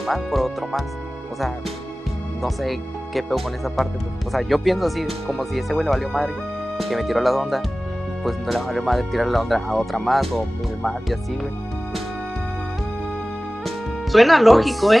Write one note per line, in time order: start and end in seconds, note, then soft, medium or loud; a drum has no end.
0.00 0.36 F#1 medium
0.00 0.33 G#3 medium
0.00 0.38 D#4 medium
0.00 0.16 F#4 medium
0.00 0.33 B4 medium
0.00 0.60 C#5 loud
0.00 0.32 F#5 medium
0.00 11.03 G#5 medium
0.00 0.32 D#6 medium
0.15 0.36 F#4 medium
0.15 floor tom medium
0.35 1.17 C#2 medium
0.35 3.75 C#3 medium
0.35 7.60 B3 medium
0.35 4.18 E5 medium
0.35 4.18 C#6 medium
0.35 kick loud
0.59 1.00 E4 medium
0.59 1.43 B4 medium
0.79 1.22 G#4 medium
0.79 floor tom loud
1.01 1.43 E4 medium
1.23 1.65 G#4 medium
1.43 1.86 E4 medium
1.43 floor tom medium
1.65 2.50 G#4 medium
1.65 snare medium
1.88 2.29 E4 medium
2.06 3.31 D#2 medium
2.06 3.78 G#3 medium
2.06 kick loud
2.06 floor tom medium
2.30 2.71 E4 soft
2.50 2.93 G#4 medium
2.50 kick medium
2.50 floor tom medium
2.73 3.14 E4 medium
2.94 3.35 G#4 medium
2.94 3.33 G#5 medium
3.16 3.56 E4 medium
3.36 3.76 C#2 medium
3.36 4.19 G#4 medium
3.36 3.56 F#5 medium
3.36 snare medium
3.58 3.99 E4 medium
3.58 3.77 D#5 medium
3.79 4.19 F#1 medium
3.79 4.20 G#3 medium
3.79 4.19 E5 medium
3.79 mid tom medium
4.00 4.21 E4 medium
4.00 floor tom medium
4.21 5.46 G#1 loud
4.21 4.63 G#3 medium
4.21 14.03 F#5 medium
4.21 7.61 D#6 medium
4.21 kick loud
4.21 floor tom loud
4.43 4.84 D#4 medium
4.64 5.05 G#3 medium
4.69 5.62 A#4 medium
4.85 5.27 D#4 medium
4.85 floor tom medium
5.07 5.48 G#3 medium
5.07 snare medium
5.28 5.70 D#4 medium
5.50 7.60 F#1 medium
5.50 5.92 G#3 medium
5.60 5.70 B4 medium
5.68 6.13 D#4 soft
5.68 5.79 A#4 medium
5.78 5.89 G#4 medium
5.87 5.94 A#4 medium
5.93 6.35 G#3 medium
5.93 kick medium
5.93 floor tom medium
5.97 6.40 B4 loud
6.15 6.57 D#4 medium
6.36 6.78 G#3 medium
6.36 7.68 D#5 loud
6.58 6.99 D#4 medium
6.79 7.21 G#3 medium
6.79 snare loud
7.00 7.42 D#4 medium
7.00 floor tom medium
7.23 7.64 G#3 medium
7.44 7.64 D#4 medium
7.64 8.89 F#1 loud
7.64 8.06 F#3 medium
7.64 11.04 A#4 medium
7.64 8.53 C#5 loud
7.64 11.03 C#6 medium
7.64 kick loud
7.64 floor tom loud
7.86 8.27 F#4 medium
8.07 9.75 F#3 medium
8.28 8.70 F#4 medium
8.28 floor tom medium
8.51 8.92 C#4 medium
8.51 10.22 A#4 medium
8.51 snare medium
8.71 9.12 F#4 medium
8.92 10.17 G#1 medium
8.92 9.35 C#4 medium
8.92 kick medium
8.92 floor tom medium
9.14 9.56 F#4 medium
9.35 10.20 C#4 medium
9.35 kick medium
9.35 floor tom medium
9.57 9.99 F#4 medium
9.79 11.03 F#3 medium
10.00 10.42 F#4 medium
10.20 10.64 E1 medium
10.20 10.63 C#4 medium
10.20 snare loud
10.43 10.85 F#4 medium
10.43 floor tom medium
10.64 11.04 F#1 medium
10.64 11.06 C#4 medium
10.64 kick medium
10.86 11.07 F#4 medium
11.06 12.31 G#1 loud
11.06 11.48 G#3 medium
11.06 14.95 B3 medium
11.06 14.95 G#5 medium
11.06 14.03 D#6 medium
11.06 kick loud
11.06 floor tom loud
11.28 11.70 D#4 medium
11.50 11.90 G#3 medium
11.50 12.79 F#4 medium
11.71 12.13 D#4 medium
11.71 floor tom medium
11.92 12.34 G#3 medium
11.92 snare medium
12.14 12.55 D#4 medium
12.35 14.07 F#1 loud
12.35 12.77 G#3 medium
12.35 floor tom medium
12.57 12.98 D#4 medium
12.77 13.20 G#3 medium
12.77 13.64 G#4 loud
12.77 kick medium
12.77 floor tom medium
12.99 13.41 D#4 medium
13.21 13.63 G#3 medium
13.42 13.84 D#4 medium
13.63 14.06 G#3 medium
13.63 14.28 A#4 loud
13.63 snare loud
13.85 14.06 D#4 medium
13.85 floor tom medium
14.07 14.89 C#2 medium
14.07 14.95 C#3 medium
14.07 14.95 E5 medium
14.07 14.95 C#6 medium
14.07 kick loud
14.27 14.69 B3 medium
14.27 14.95 G#4 loud
14.50 14.91 E4 medium
14.50 floor tom loud
14.71 14.95 B3 medium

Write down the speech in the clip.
más, por otro más? O sea, no sé qué pedo con esa parte, pues. O sea, yo pienso así, como si ese güey le valió madre, que me tiró la onda, pues no le valió madre tirar la onda a otra más o mil más y así, güey. Suena lógico, Pues-